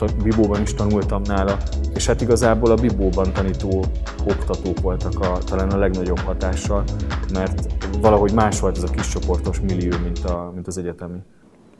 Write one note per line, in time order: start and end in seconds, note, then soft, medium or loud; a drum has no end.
0.00 0.11 E2 medium
0.00 10.37 G#3 medium
0.00 10.37 C#4 medium
0.00 10.37 E4 medium
0.00 1.94 B4 medium
0.08 0.18 C#2 medium
0.08 kick loud
0.08 closed hi-hat medium
0.08 shaker medium
0.20 0.27 C#2 loud
0.20 0.27 C#2 medium
0.20 closed hi-hat soft
0.32 0.45 C#2 medium
0.32 clap medium
0.32 open hi-hat loud
0.32 shaker medium
0.44 0.72 C#2 medium
0.44 0.50 E2 medium
0.44 0.51 G#4 medium
0.44 closed hi-hat soft
0.55 0.68 E2 medium
0.55 0.63 G#4 medium
0.55 kick loud
0.55 snare loud
0.55 clap loud
0.55 closed hi-hat medium
0.55 shaker medium
0.67 0.77 C#3 loud
0.67 cross-stick medium
0.67 closed hi-hat soft
0.79 0.93 C#2 medium
0.79 0.92 G#2 medium
0.79 open hi-hat loud
0.79 shaker medium
0.90 0.97 E2 medium
0.90 closed hi-hat medium
0.90 closed hi-hat soft
1.02 1.09 G#1 medium
1.02 1.09 C#2 loud
1.02 kick loud
1.02 closed hi-hat medium
1.02 shaker medium
1.25 1.65 C#2 medium
1.25 open hi-hat loud
1.25 shaker medium
1.37 1.50 B1 loud
1.37 closed hi-hat medium
1.49 1.59 C#2 medium
1.49 kick loud
1.49 snare loud
1.49 clap loud
1.49 closed hi-hat medium
1.49 shaker medium
1.61 1.67 C#2 medium
1.61 closed hi-hat soft
1.67 closed hi-hat medium
1.72 1.86 C#2 medium
1.72 2.00 C#2 medium
1.72 open hi-hat loud
1.72 shaker medium
1.84 1.91 E2 medium
1.84 closed hi-hat soft
1.96 2.09 E2 medium
1.96 5.69 C#5 medium
1.96 kick loud
1.96 closed hi-hat medium
1.96 shaker medium
2.08 2.15 C#2 medium
2.08 2.17 C#3 loud
2.19 2.32 G#2 medium
2.19 open hi-hat loud
2.19 shaker medium
2.31 2.59 C#2 medium
2.31 2.37 E2 medium
2.31 closed hi-hat soft
2.43 2.49 C#2 medium
2.43 kick loud
2.43 snare loud
2.43 clap loud
2.43 closed hi-hat medium
2.43 shaker medium
2.66 2.81 C#2 medium
2.66 open hi-hat loud
2.66 shaker medium
2.78 2.91 B1 loud
2.78 snare medium
2.78 closed hi-hat medium
2.89 3.18 G#1 medium
2.89 2.99 C#2 medium
2.89 kick loud
2.89 closed hi-hat medium
2.89 shaker medium
3.01 3.08 C#2 medium
3.01 snare soft
3.13 3.26 C#2 medium
3.13 open hi-hat loud
3.13 shaker medium
3.25 3.65 C#2 medium
3.25 3.31 E2 medium
3.25 snare soft
3.25 closed hi-hat medium
3.36 3.50 E2 medium
3.36 kick loud
3.36 snare loud
3.36 clap loud
3.36 closed hi-hat medium
3.36 shaker medium
3.48 3.58 C#3 loud
3.48 cross-stick medium
3.48 closed hi-hat soft
3.54 closed hi-hat medium
3.60 3.73 G#2 medium
3.60 open hi-hat loud
3.60 shaker medium
3.72 3.86 E2 loud
3.72 3.78 E2 medium
3.72 closed hi-hat soft
3.83 3.90 C#2 loud
3.83 kick loud
3.83 closed hi-hat medium
3.83 shaker medium
3.95 4.02 C#2 loud
3.95 closed hi-hat soft
4.07 clap medium
4.07 open hi-hat loud
4.07 shaker medium
4.19 4.32 B1 loud
4.19 4.47 C#2 medium
4.19 closed hi-hat soft
4.30 4.40 C#2 medium
4.30 kick loud
4.30 snare loud
4.30 clap loud
4.30 closed hi-hat medium
4.30 shaker medium
4.42 4.48 C#2 medium
4.42 cross-stick medium
4.42 closed hi-hat soft
4.54 4.68 C#2 medium
4.54 4.67 C#2 medium
4.54 open hi-hat loud
4.54 shaker medium
4.65 4.72 E2 medium
4.65 closed hi-hat soft
4.77 4.84 G#1 medium
4.77 4.90 E2 medium
4.77 kick loud
4.77 closed hi-hat medium
4.77 shaker medium
4.89 4.99 C#3 medium
5.00 5.40 C#2 medium
5.00 5.14 G#2 medium
5.00 open hi-hat loud
5.00 shaker medium
5.12 5.19 E2 medium
5.12 closed hi-hat medium
5.24 5.31 C#2 loud
5.24 kick loud
5.24 snare loud
5.24 clap loud
5.24 closed hi-hat medium
5.24 shaker medium
5.36 closed hi-hat soft
5.42 closed hi-hat medium
5.47 5.75 C#2 medium
5.47 open hi-hat loud
5.47 shaker medium
5.59 5.66 B1 loud
5.59 closed hi-hat soft
5.71 5.77 C#2 loud
5.71 9.44 B4 medium
5.71 kick loud
5.71 closed hi-hat medium
5.71 shaker medium
5.83 5.90 C#2 loud
5.94 open hi-hat loud
5.94 shaker medium
6.06 6.19 B1 loud
6.06 6.34 C#2 medium
6.06 closed hi-hat soft
6.18 6.27 C#2 medium
6.18 kick loud
6.18 snare loud
6.18 clap loud
6.18 closed hi-hat medium
6.18 shaker medium
6.29 6.36 C#2 medium
6.41 6.54 C#2 medium
6.41 6.56 C#2 medium
6.41 open hi-hat loud
6.41 shaker medium
6.53 6.59 E2 medium
6.53 snare medium
6.53 closed hi-hat medium
6.65 6.93 G#1 medium
6.65 6.78 E2 medium
6.65 kick loud
6.65 closed hi-hat medium
6.65 shaker medium
6.76 6.86 C#3 loud
6.76 snare soft
6.88 7.01 G#2 medium
6.88 open hi-hat loud
6.88 shaker medium
7.00 7.39 C#2 medium
7.00 7.06 E2 medium
7.00 snare soft
7.00 closed hi-hat soft
7.11 7.18 C#2 medium
7.11 kick loud
7.11 snare loud
7.11 clap loud
7.11 closed hi-hat medium
7.11 shaker medium
7.23 cross-stick medium
7.23 closed hi-hat soft
7.29 closed hi-hat medium
7.35 open hi-hat loud
7.35 shaker medium
7.47 7.60 B1 medium
7.47 7.61 E2 loud
7.47 closed hi-hat soft
7.58 7.68 C#2 medium
7.58 kick loud
7.58 closed hi-hat medium
7.58 shaker medium
7.70 7.77 C#2 loud
7.70 7.77 C#2 medium
7.70 closed hi-hat soft
7.82 7.95 C#2 medium
7.82 clap medium
7.82 open hi-hat loud
7.82 shaker medium
7.93 8.21 C#2 medium
7.93 8.00 E2 medium
7.93 8.01 G#4 medium
7.93 closed hi-hat soft
8.05 8.18 E2 medium
8.05 8.13 G#4 medium
8.05 kick loud
8.05 snare loud
8.05 clap loud
8.05 closed hi-hat medium
8.05 shaker medium
8.17 8.27 C#3 loud
8.17 cross-stick medium
8.17 closed hi-hat soft
8.29 8.43 C#2 medium
8.29 8.42 G#2 medium
8.29 open hi-hat loud
8.29 shaker medium
8.40 8.47 E2 medium
8.40 closed hi-hat soft
8.40 closed hi-hat medium
8.52 8.59 G#1 medium
8.52 8.59 C#2 loud
8.52 kick loud
8.52 closed hi-hat medium
8.52 shaker medium
8.75 9.15 C#2 medium
8.75 open hi-hat medium
8.75 shaker medium
8.87 9.01 B1 loud
8.87 closed hi-hat medium
8.99 9.09 C#2 medium
8.99 kick loud
8.99 snare loud
8.99 clap loud
8.99 closed hi-hat medium
8.99 shaker medium
9.11 9.17 C#2 medium
9.11 closed hi-hat soft
9.17 closed hi-hat medium
9.22 9.36 C#2 medium
9.22 9.50 C#2 medium
9.22 open hi-hat loud
9.22 shaker medium
9.34 9.41 E2 medium
9.34 closed hi-hat soft
9.46 9.59 E2 medium
9.46 10.37 G#4 loud
9.46 kick loud
9.46 closed hi-hat medium
9.46 shaker medium
9.58 9.65 C#2 loud
9.58 9.67 C#3 loud
9.69 9.82 G#2 medium
9.69 open hi-hat loud
9.69 shaker medium
9.81 10.09 C#2 medium
9.81 9.87 E2 medium
9.81 closed hi-hat medium
9.93 9.99 C#2 loud
9.93 kick loud
9.93 snare loud
9.93 clap loud
9.93 closed hi-hat medium
9.93 shaker medium
10.16 10.31 C#2 medium
10.16 open hi-hat loud
10.16 shaker medium
10.28 10.37 B1 medium
10.28 snare soft
10.28 closed hi-hat medium